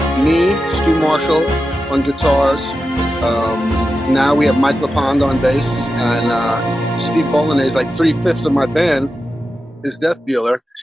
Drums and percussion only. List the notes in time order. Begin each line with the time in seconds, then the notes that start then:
0.24 taiko low
0.48 taiko low
0.73 taiko
1.48 taiko
1.73 taiko low
1.97 taiko low
2.22 taiko
2.96 taiko
3.21 taiko low
3.46 taiko low
3.71 taiko
4.45 taiko high
4.70 taiko high
4.95 taiko low
5.19 taiko low, tam-tam